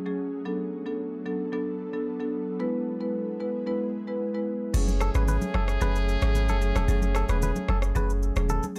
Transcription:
0.00 2.56 F#3 medium
0.00 0.41 A3 medium
0.00 0.41 C#4 medium
0.00 0.41 G#4 medium
0.06 0.24 F#3 medium
0.06 0.24 A3 medium
0.06 0.24 C#4 medium
0.06 0.24 G#4 medium
0.45 0.64 F#3 medium
0.45 4.70 B3 medium
0.45 0.64 B3 medium
0.45 2.58 D4 medium
0.45 0.64 D4 medium
0.45 2.58 A4 medium
0.45 0.65 A4 medium
0.86 1.23 F#3 medium
0.86 1.23 B3 medium
0.86 1.23 D4 medium
0.86 1.23 A4 medium
1.26 1.50 F#3 medium
1.26 1.51 B3 medium
1.26 1.51 D4 medium
1.26 1.51 A4 medium
1.52 1.90 F#3 medium
1.52 1.90 B3 medium
1.52 1.90 D4 medium
1.52 1.90 A4 loud
1.93 2.11 F#3 medium
1.93 2.12 B3 medium
1.93 2.12 D4 medium
1.93 2.12 A4 medium
2.20 2.38 F#3 medium
2.20 2.38 B3 medium
2.20 2.38 D4 medium
2.20 2.39 A4 medium
2.60 2.79 G#3 medium
2.60 4.72 G#3 medium
2.60 2.79 B3 medium
2.60 4.72 E4 medium
2.60 2.79 E4 medium
2.60 4.72 B4 medium
2.60 2.79 B4 loud
3.00 3.37 G#3 medium
3.00 3.37 B3 medium
3.00 3.37 E4 medium
3.00 3.37 B4 medium
3.40 3.65 G#3 medium
3.40 3.65 B3 medium
3.40 3.65 E4 medium
3.40 3.65 B4 medium
3.66 4.04 G#3 medium
3.66 4.04 B3 medium
3.66 4.04 E4 medium
3.66 4.04 B4 loud
4.07 4.26 G#3 medium
4.07 4.26 B3 medium
4.07 4.26 E4 medium
4.07 4.26 B4 medium
4.34 4.53 G#3 medium
4.34 4.53 B3 medium
4.34 4.53 E4 medium
4.34 4.53 B4 medium
4.74 5.10 F#1 loud
4.74 4.93 F#3 medium
4.74 4.93 A3 medium
4.74 8.72 A3 medium
4.74 8.72 C#4 medium
4.74 4.93 C#4 medium
4.74 8.72 G#4 medium
4.74 4.93 G#4 loud
4.74 crash medium
4.74 low conga medium
4.74 shaker medium
4.87 high conga medium
4.87 shaker medium
5.00 5.09 A4 medium
5.00 cross-stick medium
5.00 shaker medium
5.14 5.38 G#1 medium
5.14 5.33 F#3 medium
5.14 5.33 A3 medium
5.14 5.33 C#4 medium
5.14 5.33 G#4 medium
5.14 5.23 B4 medium
5.14 cross-stick medium
5.14 shaker medium
5.28 5.36 B4 medium
5.28 low conga medium
5.28 shaker medium
5.42 high conga medium
5.42 shaker soft
5.54 5.78 F#1 medium
5.54 5.63 A4 medium
5.54 cross-stick medium
5.54 high conga medium
5.68 cross-stick medium
5.68 shaker soft
5.81 6.17 F#1 loud
5.81 6.18 F#3 medium
5.81 6.19 A3 medium
5.81 6.19 C#4 medium
5.81 6.19 G#4 loud
5.81 5.97 B4 medium
5.81 low conga medium
5.81 shaker medium
5.96 shaker medium
6.09 shaker soft
6.22 6.50 G#1 medium
6.22 6.58 F#3 medium
6.22 6.58 A3 medium
6.22 6.58 C#4 medium
6.22 6.59 G#4 medium
6.22 cross-stick loud
6.22 shaker medium
6.35 low conga medium
6.35 shaker medium
6.49 6.72 F#1 medium
6.49 6.57 A4 medium
6.49 high conga medium
6.49 shaker medium
6.61 6.86 F#3 medium
6.61 6.86 A3 medium
6.61 6.86 C#4 medium
6.61 6.86 G#4 medium
6.61 shaker soft
6.75 6.87 E1 medium
6.75 6.83 A4 medium
6.75 cross-stick medium
6.75 high conga medium
6.75 shaker medium
6.88 7.24 F#1 loud
6.88 7.07 F#3 medium
6.88 7.07 A3 medium
6.88 7.07 C#4 medium
6.88 7.07 G#4 loud
6.88 low conga medium
6.88 shaker medium
7.02 high conga medium
7.02 shaker medium
7.15 7.24 A4 medium
7.15 cross-stick medium
7.15 shaker medium
7.29 7.52 E1 medium
7.29 7.47 F#3 medium
7.29 7.47 A3 medium
7.29 7.47 C#4 medium
7.29 7.47 G#4 medium
7.29 7.37 B4 medium
7.29 cross-stick medium
7.29 shaker medium
7.42 7.50 B4 medium
7.42 low conga medium
7.42 shaker medium
7.56 high conga medium
7.56 shaker soft
7.68 7.92 F#1 medium
7.68 7.77 A4 medium
7.68 cross-stick medium
7.68 high conga medium
7.82 cross-stick medium
7.82 shaker soft
7.95 8.31 F#1 loud
7.95 8.33 F#3 medium
7.95 8.33 A3 medium
7.95 8.33 C#4 medium
7.95 8.33 G#4 loud
7.95 8.11 B4 medium
7.95 low conga medium
7.95 shaker medium
8.10 shaker medium
8.23 shaker soft
8.36 8.60 E1 medium
8.36 8.73 F#3 medium
8.36 8.73 A3 medium
8.36 8.73 C#4 medium
8.36 8.73 G#4 medium
8.36 cross-stick loud
8.36 shaker medium
8.49 8.65 A4 medium
8.49 low conga medium
8.49 shaker medium
8.63 high conga medium
8.63 shaker medium

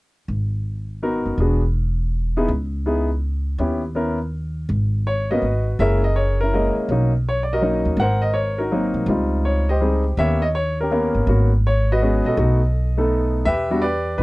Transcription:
0.28 1.22 G#1 medium
1.02 1.38 B3 soft
1.02 1.39 D#4 soft
1.02 1.38 F#4 medium
1.02 1.39 A#4 medium
1.25 1.37 F#1 medium
1.38 2.44 E1 medium
1.38 1.61 B3 soft
1.38 1.61 D4 soft
1.38 1.61 F#4 soft
1.38 1.61 G#4 medium
2.37 2.48 B3 medium
2.37 2.48 D#4 medium
2.37 2.48 E4 medium
2.37 2.48 G#4 medium
2.48 3.55 C#2 medium
2.86 3.07 B3 medium
2.86 3.07 D#4 soft
2.86 3.07 E4 soft
2.86 3.08 G#4 medium
3.58 4.65 D#2 medium
3.58 3.80 B3 soft
3.58 3.81 C#4 soft
3.58 3.81 E4 soft
3.58 3.81 G4 medium
3.95 4.17 B3 medium
3.95 4.17 C#4 soft
3.95 4.17 E4 soft
3.95 4.17 A#4 medium
4.69 5.38 G#1 medium
5.07 5.28 C#5 medium
5.31 5.42 A#3 medium
5.31 5.42 B3 soft
5.31 5.42 C#4 medium
5.31 5.76 F#4 medium
5.31 5.76 B4 medium
5.31 5.64 D#5 medium
5.42 5.76 G#1 medium
5.79 6.72 F#1 medium
5.79 6.01 G#3 medium
5.79 6.01 A#3 soft
5.79 6.01 C#4 medium
5.79 6.01 E4 medium
5.79 6.37 G#4 medium
5.79 6.36 A#4 medium
5.79 6.04 E5 loud
6.04 6.16 D#5 medium
6.16 6.38 C#5 medium
6.41 6.53 C#4 soft
6.41 6.87 E4 soft
6.41 6.74 A#4 medium
6.53 6.89 G#3 medium
6.53 6.89 A#3 medium
6.53 6.89 C#4 medium
6.53 6.90 D#5 medium
6.76 muted upright bass stroke soft
6.89 7.82 B1 medium
6.89 7.11 F#3 medium
6.89 7.11 A#3 soft
6.89 7.11 C#4 soft
6.89 7.11 D#4 medium
7.29 7.41 C#5 medium
7.43 7.51 D5 medium
7.53 7.97 F#4 medium
7.53 7.97 A#4 medium
7.53 7.85 D#5 medium
7.61 7.98 F#3 medium
7.61 7.98 A#3 soft
7.61 7.99 C#4 medium
7.61 7.99 D#4 medium
7.85 7.96 D#2 medium
7.97 8.90 G#1 medium
7.97 8.21 F#5 medium
8.01 8.56 A#4 medium
8.01 8.56 C5 medium
8.22 8.34 D#5 medium
8.34 8.59 C#5 medium
8.58 8.71 D#4 soft
8.58 9.05 F#4 soft
8.58 8.93 A#4 medium
8.72 9.08 F#3 medium
8.72 9.08 A#3 medium
8.72 9.07 C4 soft
8.72 9.08 D#4 medium
8.94 9.06 C2 medium
9.06 10.13 C#2 medium
9.06 9.64 G3 medium
9.06 9.64 C4 soft
9.06 9.64 D#4 soft
9.06 9.64 F4 medium
9.45 9.67 C#5 medium
9.69 10.15 G4 medium
9.69 10.15 C5 medium
9.69 10.03 D#5 medium
9.81 10.02 G3 medium
9.81 10.03 C4 soft
9.81 10.03 D#4 soft
9.81 10.03 G#4 medium
10.17 11.10 D#2 medium
10.17 10.40 A#3 medium
10.17 10.40 B3 medium
10.17 10.40 C#4 medium
10.17 10.40 G4 medium
10.17 10.53 C#5 medium
10.17 10.43 E5 loud
10.42 10.47 D#5 medium
10.55 10.77 C#5 medium
10.81 10.91 C#4 soft
10.81 11.27 G4 soft
10.81 10.91 A#4 medium
10.91 11.26 A#3 medium
10.91 11.26 B3 medium
10.91 11.27 C#4 medium
10.91 11.28 A#4 medium
11.15 11.26 G1 medium
11.27 12.20 G#1 medium
11.27 11.49 A#3 medium
11.27 11.49 B3 medium
11.27 11.50 C#4 soft
11.27 11.50 F#4 medium
11.67 11.90 C#5 medium
11.92 12.27 F#4 medium
11.92 12.36 B4 medium
11.92 12.24 D#5 medium
12.02 12.38 G#3 medium
12.02 12.36 B3 medium
12.02 12.38 C#4 medium
12.02 12.38 G#4 medium
12.24 12.36 A#1 medium
12.24 12.37 F#4 medium
12.24 12.97 A4 medium
12.24 13.31 D#5 medium
12.37 13.43 B1 medium
12.37 12.59 A3 soft
12.37 12.59 B3 medium
12.37 12.59 D#4 medium
12.37 12.59 F#4 medium
12.98 13.44 A3 medium
12.98 13.44 B3 medium
12.98 13.44 D#4 medium
12.98 13.45 A4 medium
13.45 14.15 E2 medium
13.45 13.83 G4 medium
13.45 13.82 B4 medium
13.45 13.80 E5 loud
13.70 13.82 G3 medium
13.70 13.82 B3 medium
13.70 13.82 D4 medium
13.70 13.82 F#4 medium
13.82 14.19 G4 medium
13.82 14.16 B4 medium
13.82 14.20 D5 medium
14.18 14.23 A2 medium
14.18 14.23 B4 medium

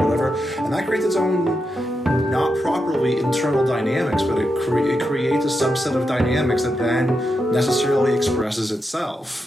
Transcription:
0.00 0.22 D4 medium
0.00 0.54 A4 medium
0.00 0.31 D6 medium
0.00 0.31 F#6 medium
0.28 0.51 A4 medium
0.28 0.90 E6 medium
0.58 0.81 D4 medium
0.88 1.72 F#4 medium
0.88 1.10 A4 medium
0.88 frame drum soft
1.17 1.40 D4 medium
1.46 1.69 F#4 medium
1.46 frame drum soft
1.76 1.99 B3 medium
2.06 2.28 D4 medium
2.06 2.67 G4 medium
2.06 2.68 G6 medium
2.06 frame drum medium
2.35 2.58 A#4 medium
2.65 2.88 D4 medium
2.65 2.94 F4 medium
2.65 frame drum soft
2.94 3.25 G4 medium
2.94 3.17 A#4 medium
2.94 frame drum soft
3.23 3.47 D4 medium
3.23 3.54 A#4 medium
3.52 3.84 G4 medium
3.52 3.77 G4 medium
3.52 frame drum soft
3.82 4.06 C4 medium
3.82 4.11 A4 medium
4.11 4.35 D4 medium
4.11 4.72 G4 medium
4.11 frame drum medium
4.42 4.65 A#4 medium
4.71 4.94 D4 medium
4.71 5.02 A4 medium
4.71 frame drum soft
5.01 5.90 A#4 medium
5.01 5.24 A#4 medium
5.01 frame drum soft
5.31 5.54 D4 medium
5.60 5.83 G4 medium
5.60 frame drum soft
5.90 6.13 C4 medium
6.20 6.43 B3 medium
6.20 6.82 F#4 medium
6.20 frame drum medium
6.50 6.73 F#4 medium
6.78 7.02 B3 medium
6.78 7.09 E4 medium
6.78 7.41 A6 medium
6.78 frame drum soft
7.08 7.31 F#4 medium
7.08 7.42 F#4 medium
7.08 frame drum soft
7.39 7.61 B3 medium
7.39 7.71 A4 medium
7.68 7.91 F#4 medium
7.68 8.29 G#4 medium
7.68 frame drum soft
7.98 8.20 B3 medium
8.26 8.42 B3 medium
8.26 8.42 F#4 medium
8.26 frame drum soft

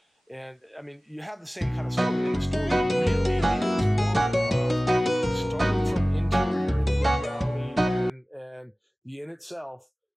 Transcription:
1.61 2.05 B1 medium
1.61 2.31 B2 medium
1.97 2.32 F#3 medium
1.97 2.07 B3 medium
1.97 2.32 B3 medium
1.97 2.06 B3 medium
1.97 2.33 D#4 medium
1.97 2.06 D#4 medium
1.97 2.07 F#4 loud
1.97 2.07 F#4 medium
1.97 2.33 F#4 medium
1.97 2.07 D#5 medium
1.97 2.08 B5 loud
2.34 2.77 F#1 medium
2.34 3.03 F#2 medium
2.53 2.71 D#4 medium
2.70 3.05 F#3 medium
2.70 2.80 B3 medium
2.70 3.05 B3 medium
2.70 2.79 B3 medium
2.70 3.05 D#4 medium
2.70 2.79 D#4 medium
2.70 2.89 F#4 medium
2.70 2.80 F#4 medium
2.70 2.79 F#4 medium
2.70 3.05 F#4 medium
2.70 2.80 D#5 medium
2.70 2.80 B5 medium
2.90 3.06 B4 loud
3.06 3.50 F#1 medium
3.06 3.75 F#2 medium
3.06 3.25 A#4 medium
3.25 3.42 F#4 medium
3.42 3.77 F#3 medium
3.42 3.52 A#3 medium
3.42 3.77 A#3 medium
3.42 3.51 C#4 medium
3.42 3.78 C#4 medium
3.42 3.61 D#4 medium
3.42 3.52 F#4 medium
3.42 3.46 F#4 medium
3.42 3.78 F#4 medium
3.42 3.52 C#5 loud
3.42 3.53 F#5 medium
3.62 3.78 E4 medium
3.78 4.09 G#1 medium
3.78 4.14 G#2 medium
3.78 3.97 F#4 medium
3.98 4.14 G#4 medium
4.15 4.46 A#1 medium
4.15 4.50 A#2 medium
4.15 4.25 A#3 medium
4.15 4.24 C#4 medium
4.15 4.25 F#4 medium
4.15 4.19 F#4 medium
4.15 4.33 A#4 medium
4.15 4.25 C#5 medium
4.15 4.25 F#5 loud
4.33 4.50 C#5 loud
4.51 4.95 B1 loud
4.51 5.20 B2 medium
4.51 4.70 B4 medium
4.70 4.87 D#4 medium
4.87 5.06 F#3 medium
4.87 4.97 B3 medium
4.87 5.06 B3 medium
4.87 4.96 B3 medium
4.87 5.06 D#4 medium
4.87 4.96 D#4 medium
4.87 5.06 F#4 medium
4.87 4.97 F#4 loud
4.87 5.05 F#4 medium
4.87 4.97 F#4 medium
4.87 4.97 D#5 loud
4.87 4.98 B5 loud
5.06 5.24 D#4 soft
5.06 5.23 F#4 medium
5.06 5.23 B4 loud
5.23 5.54 A#1 medium
5.23 5.92 F#2 medium
5.23 5.96 A#4 medium
5.59 5.91 G#1 medium
5.59 5.78 F#3 medium
5.59 5.69 B3 medium
5.59 5.78 B3 medium
5.59 5.69 B3 medium
5.59 5.79 D#4 medium
5.59 5.69 D#4 medium
5.59 5.69 F#4 medium
5.59 5.77 F#4 medium
5.59 5.70 D#5 medium
5.59 5.70 B5 medium
5.78 5.96 D#4 soft
5.78 5.95 F#4 medium
5.96 6.39 F#1 medium
5.96 6.65 F#2 medium
6.32 6.50 F#3 medium
6.32 6.42 A#3 medium
6.32 6.51 A#3 medium
6.32 6.51 C#4 medium
6.32 6.41 C#4 medium
6.32 6.42 F#4 medium
6.32 6.50 F#4 medium
6.32 6.36 F#4 medium
6.32 6.42 C#5 medium
6.32 6.42 F#5 medium
6.51 6.69 C#4 medium
6.51 6.68 F#4 medium
6.68 7.12 C#2 medium
6.68 7.03 G#2 medium
6.87 7.04 B4 medium
7.04 7.39 A#2 medium
7.04 7.14 A#3 medium
7.04 7.13 C#4 medium
7.04 7.14 F#4 medium
7.04 7.07 F#4 medium
7.04 7.24 C#5 medium
7.04 7.15 C#5 medium
7.04 7.15 F#5 medium
7.24 7.40 D5 medium
7.41 7.62 B1 medium
7.41 8.10 B2 medium
7.76 8.08 B1 medium
7.76 8.10 F#3 medium
7.76 7.87 B3 medium
7.76 7.86 B3 medium
7.76 8.10 B3 medium
7.76 7.86 D#4 medium
7.76 8.10 D#4 medium
7.76 7.87 F#4 medium
7.76 7.86 F#4 medium
7.76 8.10 F#4 medium
7.76 7.87 D#5 medium
7.76 7.87 B5 medium

